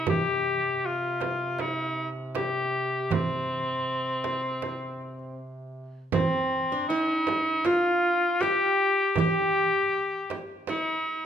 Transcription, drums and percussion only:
0.07 frame drum, darbuka dum
1.21 darbuka tek, frame drum
1.40 darbuka ka
1.59 darbuka tek, frame drum
2.16 darbuka ka
2.35 darbuka tek, frame drum
3.11 darbuka dum, frame drum
3.88 darbuka ka
4.24 darbuka tek, frame drum
4.44 darbuka ka
4.62 darbuka tek, frame drum
4.82 darbuka ka
5.01 darbuka ka
5.19 darbuka ka
6.12 frame drum, darbuka dum
6.52 darbuka ka
6.90 darbuka ka
7.27 darbuka tek, frame drum
7.48 darbuka ka
7.65 darbuka tek, frame drum
8.03 darbuka ka
8.41 darbuka tek, frame drum
9.16 frame drum, darbuka dum
9.55 darbuka ka
9.93 darbuka ka
10.30 darbuka tek, frame drum
10.67 darbuka tek, frame drum
11.06 darbuka ka

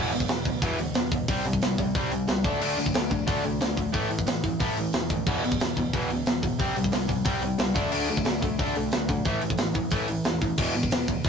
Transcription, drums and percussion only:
0.12 open hi-hat
0.20 kick
0.28 snare, open hi-hat
0.45 kick, open hi-hat
0.62 kick, open hi-hat
0.78 open hi-hat
0.94 snare, open hi-hat
1.11 kick, open hi-hat
1.28 kick, open hi-hat
1.45 open hi-hat
1.53 kick
1.62 snare, open hi-hat
1.78 kick, open hi-hat
1.95 kick, open hi-hat
2.12 open hi-hat
2.28 snare, open hi-hat
2.44 kick, open hi-hat
2.61 crash
2.79 open hi-hat
2.86 kick
2.94 snare, open hi-hat
3.11 kick, open hi-hat
3.28 kick, open hi-hat
3.44 open hi-hat
3.61 snare, open hi-hat
3.77 kick, open hi-hat
3.94 kick, open hi-hat
4.11 open hi-hat
4.19 kick
4.27 snare, open hi-hat
4.44 kick, open hi-hat
4.60 kick, open hi-hat
4.77 open hi-hat
4.93 snare, open hi-hat
5.10 kick, open hi-hat
5.26 kick, crash
5.44 open hi-hat
5.52 kick
5.60 snare, open hi-hat
5.77 kick, open hi-hat
5.93 kick, open hi-hat
6.10 open hi-hat
6.26 snare, open hi-hat
6.43 kick, open hi-hat
6.59 kick, open hi-hat
6.76 open hi-hat
6.84 kick
6.92 snare, open hi-hat
7.09 kick, open hi-hat
7.25 kick, open hi-hat
7.42 open hi-hat
7.59 snare, open hi-hat
7.75 kick, open hi-hat
7.92 crash
8.08 open hi-hat
8.17 kick
8.25 snare, open hi-hat
8.42 kick, open hi-hat
8.59 kick, open hi-hat
8.75 open hi-hat
8.92 snare, open hi-hat
9.09 kick, open hi-hat
9.25 kick, open hi-hat
9.41 open hi-hat
9.50 kick
9.58 snare, open hi-hat
9.74 kick, open hi-hat
9.91 kick, open hi-hat
10.08 open hi-hat
10.24 snare, open hi-hat
10.41 kick, open hi-hat
10.58 kick, crash
10.75 open hi-hat
10.83 kick
10.91 snare, open hi-hat
11.08 kick, open hi-hat
11.24 kick, open hi-hat

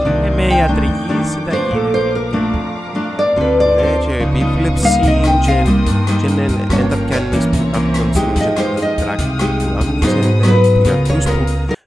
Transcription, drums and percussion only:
5.03 kick, closed hi-hat
5.23 cross-stick, closed hi-hat
5.44 closed hi-hat
5.65 kick, closed hi-hat
5.86 kick, closed hi-hat
6.07 cross-stick, closed hi-hat
6.28 closed hi-hat
6.49 kick, closed hi-hat
6.70 kick, cross-stick, closed hi-hat
6.91 closed hi-hat
7.12 cross-stick, closed hi-hat
7.32 kick, closed hi-hat
7.53 kick, closed hi-hat
7.73 closed hi-hat
7.94 cross-stick, closed hi-hat
8.15 kick, closed hi-hat
8.36 kick, closed hi-hat
8.56 cross-stick, closed hi-hat
8.77 closed hi-hat
8.98 kick, closed hi-hat
9.18 kick, closed hi-hat
9.39 cross-stick, closed hi-hat
9.60 closed hi-hat
9.81 kick, closed hi-hat
10.02 kick, cross-stick, closed hi-hat
10.22 closed hi-hat
10.43 cross-stick, closed hi-hat
10.64 closed hi-hat
10.85 kick, closed hi-hat
11.05 closed hi-hat
11.26 cross-stick, closed hi-hat
11.47 closed hi-hat

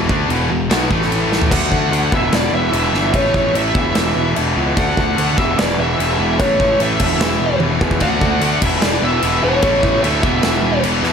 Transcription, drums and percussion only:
0.09 kick
0.30 crash
0.71 snare, crash
0.91 kick
1.02 snare
1.12 crash
1.32 snare
1.41 floor tom
1.51 kick, crash
1.72 kick
1.93 crash
2.12 kick
2.32 snare, crash
2.73 crash
2.94 snare
3.14 kick, crash
3.34 kick
3.55 crash
3.75 kick
3.95 snare, crash
4.36 crash
4.77 kick, crash
4.97 kick
5.18 crash
5.38 kick
5.59 snare, crash
6.00 crash
6.40 kick, crash
6.60 kick
6.80 crash
7.00 kick, crash
7.20 snare, crash
7.60 high tom
7.81 kick
7.91 kick
8.00 kick, crash
8.21 kick
8.41 crash
8.62 kick, crash
8.82 snare, crash
9.23 crash
9.62 kick, crash
9.83 kick
10.04 crash
10.23 kick
10.43 snare, crash
10.83 crash
11.03 snare

